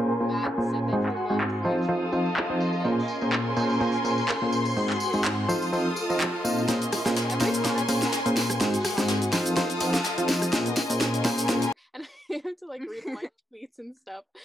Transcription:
Already playing: fm electric piano A#2 C#4 F4 G#4 A#4 C5, string section C#4 A#4 G#5, violin section A#4 G#5 C6
0.21 fm electric piano A#2 C#4 F4 G#4 A#4 C5, tambourine
0.34 tambourine
0.45 clap, tambourine
0.58 fm electric piano A#2 C#4 F4 G#4 A#4 C5
0.69 tambourine
0.82 tambourine
0.92 fm electric piano G#2 C4 D#4 F#4 G#4 C5, string section F#4, violin section G#4 F#5 C6, tambourine
1.06 clap
1.17 tambourine
1.30 fm electric piano G#2 C4 D#4 F#4 G#4 C5, tambourine
1.41 clap, tambourine
1.64 fm electric piano F3 C4 D#4 F4 A4 C5, string section F4, violin section A4 F5 D#6, tambourine
1.78 tambourine
1.88 fm electric piano F3 C4 D#4 F4 A4 C5, tambourine
2.12 fm electric piano F3 C4 D#4 F4 A4 C5, tambourine
2.19 string section D#5 A5
2.25 tambourine
2.36 clap, tambourine
2.50 fm electric piano F3 C4 D#4 F4 A4 C5
2.60 tambourine
2.73 tambourine
2.85 fm electric piano A#2 C#4 F4 G#4 A#4 C5, string section C#4, violin section C#4 A#4 G#5 C6, tambourine
3.07 string section G#5, tambourine
3.12 string section C6
3.21 fm electric piano A#2 C#4 F4 G#4 A#4 C5, tambourine
3.32 clap, tambourine
3.38 string section A#4
3.57 fm electric piano A#2 C#4 F4 G#4 A#4 C5, tambourine
3.69 tambourine
3.80 fm electric piano A#2 C#4 F4 G#4 A#4 C5, tambourine
4.04 fm electric piano A#2 C#4 F4 G#4 A#4 C5, tambourine
4.18 tambourine
4.28 clap, tambourine
4.42 fm electric piano A#2 C#4 F4 G#4 A#4 C5
4.53 tambourine
4.65 tambourine
4.76 fm electric piano G#2 C4 D#4 F#4 G#4 C5, string section F#4, violin section G#4 F#5, tambourine
4.90 clap
5.00 tambourine
5.13 fm electric piano G#2 C4 D#4 F#4 G#4 C5, tambourine
5.25 clap
5.48 fm electric piano F3 C4 D#4 F4 A4 C5, string section F4, violin section A4 F5 D#6, tambourine
5.62 tambourine
5.72 fm electric piano F3 C4 D#4 F4 A4 C5, tambourine
5.96 tambourine
6.03 string section D#5 A5
6.10 fm electric piano F3 C4 D#4 F4 A4 D#5, tambourine
6.21 clap
6.44 fm electric piano A#2 C4 D#4 F4 A4 C5, tambourine
6.58 tambourine
6.68 fm electric piano A#2 C#4 F4 G#4 A#4 C5, string section C#4, violin section A#4 G#5 C6, snare, closed hi-hat, tambourine, shaker
6.81 closed hi-hat, shaker
6.92 cross-stick, closed hi-hat, open hi-hat, tambourine
7.06 fm electric piano A#2 C#4 F4 G#4 A#4 C5, cross-stick, snare, closed hi-hat, tambourine, shaker
7.16 snare, closed hi-hat, tambourine, shaker
7.26 string section A#4, closed hi-hat, shaker
7.40 fm electric piano A#2 C#4 F4 G#4 A#4 C5, snare, closed hi-hat, open hi-hat, tambourine
7.54 string section G#5, closed hi-hat, tambourine, shaker
7.64 fm electric piano A#2 C#4 F4 G#4 A#4 C5, snare, closed hi-hat, tambourine, shaker
7.78 closed hi-hat, shaker
7.88 fm electric piano A#2 C#4 F4 G#4 A#4 C5, closed hi-hat, open hi-hat, tambourine
8.02 snare, closed hi-hat, tambourine, shaker
8.12 snare, closed hi-hat, tambourine, shaker
8.26 fm electric piano A#2 C#4 F4 G#4 A#4 C5, closed hi-hat, shaker
8.36 snare, closed hi-hat, open hi-hat, tambourine
8.50 cross-stick, closed hi-hat, tambourine, shaker
8.60 fm electric piano G#2 C4 D#4 F#4 G#4 C5, string section F#4, violin section G#4 F#5, snare, closed hi-hat, tambourine, shaker
8.73 closed hi-hat, shaker
8.85 cross-stick, snare, closed hi-hat, open hi-hat, tambourine
8.98 fm electric piano G#2 C4 D#4 F#4 G#4 C5, cross-stick, snare, closed hi-hat, tambourine, shaker
9.08 snare, closed hi-hat, tambourine, shaker
9.22 closed hi-hat, shaker
9.32 fm electric piano F3 C4 D#4 F4 A4 C5, string section F4, violin section A4 F5 D#6, snare, closed hi-hat, open hi-hat, tambourine
9.46 closed hi-hat, tambourine, shaker
9.56 fm electric piano F3 C4 D#4 F4 A4 C5, snare, closed hi-hat, tambourine, shaker
9.69 string section A5, closed hi-hat, shaker
9.80 fm electric piano F3 C4 D#4 F4 A4 C5, closed hi-hat, open hi-hat, tambourine
9.87 string section D#5
9.93 snare, closed hi-hat, tambourine, shaker
10.04 snare, closed hi-hat, tambourine, shaker
10.17 fm electric piano F3 C4 D#4 F4 A4 C5, closed hi-hat, shaker
10.28 snare, closed hi-hat, open hi-hat, tambourine
10.42 cross-stick, closed hi-hat, tambourine, shaker
10.52 fm electric piano A#2 C#4 F4 G#4 A#4 C5, string section C#4, violin section A#4 G#5 C6, snare, closed hi-hat, tambourine, shaker
10.66 closed hi-hat, shaker
10.76 snare, closed hi-hat, open hi-hat, tambourine
10.89 fm electric piano A#2 C#4 F4 G#4 A#4 C5, closed hi-hat, tambourine, shaker
11.00 snare, closed hi-hat, tambourine, shaker
11.14 closed hi-hat, shaker
11.25 fm electric piano A#2 C#4 F4 G#4 A#4 C5, snare, closed hi-hat, open hi-hat, tambourine
11.38 string section G#5 A#5, closed hi-hat, tambourine, shaker
11.48 fm electric piano A#2 C#4 F4 G#4 A#4 C5, snare, closed hi-hat, tambourine, shaker
11.62 closed hi-hat, shaker

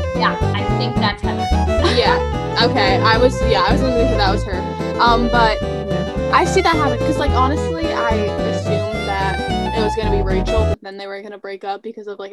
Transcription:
Already playing: upright bass E2
0.04 violin C5
0.14 upright bass F2, steel-string acoustic guitar D3 F3 B3 D4 G4, violin B4
0.29 violin A4, muted upright bass stroke
0.41 upright bass G2, steel-string acoustic guitar D3 F3 B3 D4 G4
0.45 violin G4
0.57 steel-string acoustic guitar B3 D4 G4, violin G#4
0.68 upright bass B2, steel-string acoustic guitar B2 F#3 A3 D#4 F#4
0.95 upright bass A2, steel-string acoustic guitar B2 F#3 A3 D#4 F#4
1.11 muted upright bass stroke
1.23 upright bass F#2, steel-string acoustic guitar B2 F#3 A3 D#4 F#4
1.39 violin F#5
1.50 upright bass D#2, steel-string acoustic guitar B2 F#3 A3 D#4 F#4, violin G#5
1.67 steel-string acoustic guitar A3 D#4 F#4, violin E5
1.77 upright bass E2, steel-string acoustic guitar E3 B3 D4 G#4, violin D5
1.94 violin C5
2.05 upright bass D2, steel-string acoustic guitar E3 B3 D4 G#4, violin B4
2.20 violin A4
2.32 upright bass B1, steel-string acoustic guitar E3 B3 D4 G#4, violin G#4
2.49 violin A4
2.60 upright bass G#1, steel-string acoustic guitar E3 B3 D4 G#4, violin B4
2.76 steel-string acoustic guitar B3 D4 G#4, violin C5
2.86 upright bass A1, steel-string acoustic guitar E3 G3 C4 E4 A4
2.90 violin B4
2.99 violin C5
3.08 violin B4
3.13 upright bass B1, steel-string acoustic guitar E3 G3 C4 E4 A4
3.18 violin A4
3.35 violin C5
3.41 upright bass C2, steel-string acoustic guitar E3 G3 C4 E4 A4
3.56 muted upright bass stroke
3.68 upright bass B1, steel-string acoustic guitar E3 G3 C4 E4 A4
3.80 steel-string acoustic guitar A4, violin D#5
3.85 steel-string acoustic guitar C4 E4, violin E5
3.96 upright bass A1, steel-string acoustic guitar E3 G3 C4 E4 A4
4.15 violin C5
4.26 steel-string acoustic guitar E3 G3 C4 E4 A4
4.51 upright bass E2, steel-string acoustic guitar E3 G3 C4 E4 A4, violin A4
4.79 steel-string acoustic guitar E3 G3 C4 E4 A4, violin C5
4.94 steel-string acoustic guitar C4 E4 A4
5.06 upright bass G1, steel-string acoustic guitar D3 F3 B3 D4 G4, violin B4
5.23 violin D5
5.34 steel-string acoustic guitar D3 F3 B3 D4 G4
5.61 upright bass D2, steel-string acoustic guitar D3 F3 B3 D4 G4
5.87 steel-string acoustic guitar D3 F3 B3 D4, violin D5
5.91 steel-string acoustic guitar G4
6.06 steel-string acoustic guitar B3 D4 G4
6.15 upright bass D2, steel-string acoustic guitar D3 F3 C4 D4 A4, violin C5
6.30 violin G5
6.45 steel-string acoustic guitar D3 F3 C4 D4 A4
6.59 violin F5
6.73 upright bass A1, steel-string acoustic guitar D3 F3 C4 D4 A4
6.86 violin D5
6.98 steel-string acoustic guitar D3 F3 C4 D4 A4, violin C5
7.15 steel-string acoustic guitar C4 D4 A4
7.25 upright bass E2, steel-string acoustic guitar E3, violin G#4
7.29 steel-string acoustic guitar G#3 B3 E4 G#4
7.54 steel-string acoustic guitar E3 G#3 B3 E4 G#4, violin B4
7.81 upright bass E2, steel-string acoustic guitar E3 G#3 B3 E4 G#4, violin D5
7.97 violin D5
8.10 upright bass F2, steel-string acoustic guitar E3 G#3 B3 E4 G#4
8.27 steel-string acoustic guitar B3 E4 G#4
8.38 upright bass G2, steel-string acoustic guitar D3 F3 B3 D4 G4, violin D5
8.65 steel-string acoustic guitar D3 F3 B3 D4 G4, violin E5
8.93 upright bass D2, steel-string acoustic guitar D3 F3 B3 D4 G4, violin F5
9.20 steel-string acoustic guitar D3 F3 B3 D4 G4, violin G5
9.37 steel-string acoustic guitar B3 D4 G4
9.48 upright bass B1, steel-string acoustic guitar B2 F#3 A3 D#4 F#4, violin F#5
9.66 violin A5
9.76 steel-string acoustic guitar B2 F#3 A3 D#4 F#4
10.02 upright bass F#1, steel-string acoustic guitar B2 F#3 A3 D#4 F#4
10.30 steel-string acoustic guitar B2 F#3 A3 D#4 F#4
10.47 steel-string acoustic guitar A3 D#4 F#4, violin E5
10.57 upright bass E2, steel-string acoustic guitar E3 B3 D4
10.61 steel-string acoustic guitar G#4

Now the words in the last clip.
Yeah, I think that's Heather. yeah. Okay. I was yeah, I was looking for that was her. Um, but Yeah. I see that happen because like honestly, I assumed that it was gonna be Rachel, but then they were gonna break up because of like